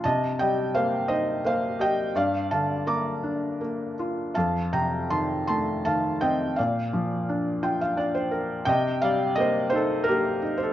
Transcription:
<<
  \new Staff \with { instrumentName = "Felt piano" } { \time 3/4 \key c \dorian \tempo 4 = 84 << { <ees'' a''>8 <ees'' g''>8 <c'' f''>8 <c'' ees''>8 <c'' f''>8 <ees'' g''>8 | <d'' f''>8 <f'' a''>8 <bes'' d'''>4. r8 | <f'' a''>8 <g'' bes''>8 <a'' c'''>8 <a'' c'''>8 <f'' a''>8 <ees'' g''>8 | <d'' f''>2 r4 |
<ees'' g''>8 <d'' f''>8 <c'' ees''>8 <a' c''>8 <g' bes'>8. <a' c''>16 | } \\ { r2. | r2. | r2. | r4. g''16 f''16 d''16 c''8. |
r2. | } >> }
  \new Staff \with { instrumentName = "Felt piano" } { \time 3/4 \key c \dorian c8 g8 bes8 ees'8 bes8 g'8 | g,8 d8 bes8 d'8 bes8 f'8 | f,8 c8 ees8 a8 ees8 c'8 | bes,8 f8 d'8 f'8 d'8 bes'8 |
c8 g8 bes8 ees'8 bes8 ees'8 | }
>>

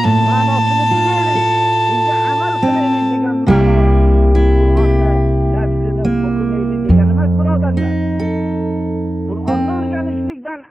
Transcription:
<<
  \new Staff \with { instrumentName = "Violin" } { \time 4/4 \key f \mixolydian \tempo 4 = 70 a''2.~ a''8 r8 | r1 | r1 | }
  \new Staff \with { instrumentName = "Steel-string acoustic guitar" } { \time 4/4 \key f \mixolydian << { r4 f'8 a'4. c'4 | <g bes e' g'>4 e'8 g'4. bes4 | r4 ees'8 a'4. c'4 | } \\ { a,1 | c1 | f,1 | } >> }
  \new Staff \with { instrumentName = "Upright bass" } { \clef bass \time 4/4 \key f \mixolydian r1 | c,1 | f,1 | }
>>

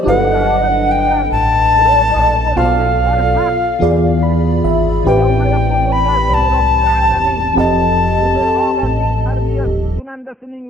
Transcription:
<<
  \new Staff \with { instrumentName = "Recorder" } { \time 6/8 \key g \major \tempo 4. = 48 fis''4 g''8 a''4. | f''2 r4 | g''4 b''8 a''4. | a''2 r4 | }
  \new Staff \with { instrumentName = "FM electric piano" } { \time 6/8 \key g \major << { ees''16 r2 r8. | r2 b''8 e''8 | r2. | r2. | } \\ { <fis g d' e' a' b'>2. | <b, b f' a' c'' d''>4. <e b f' gis' d''>4. | <a, e c' g' b' d''>2. | <f c' g' a' ees''>2. | } >> }
  \new Staff \with { instrumentName = "Fingered electric bass" } { \clef bass \time 6/8 \key g \major g,,4. a,,4 bes,,8 | b,,4 r8 e,4 gis,,8 | a,,4. c,4 e,,8 | f,,4 r8 a,,4 ees,,8 | }
>>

